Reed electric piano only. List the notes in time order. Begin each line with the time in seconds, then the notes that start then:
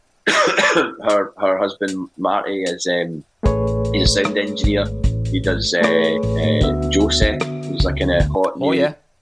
3.43 A3 G#4 B4 C#5
5.81 A3 G#4 B4 C#5
6.61 D3 B3 F#4 E5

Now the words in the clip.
her her husband Marty is um, he's a sound engineer. He does uh, uh, Joesef, who's like in a hot Oh, new yeah.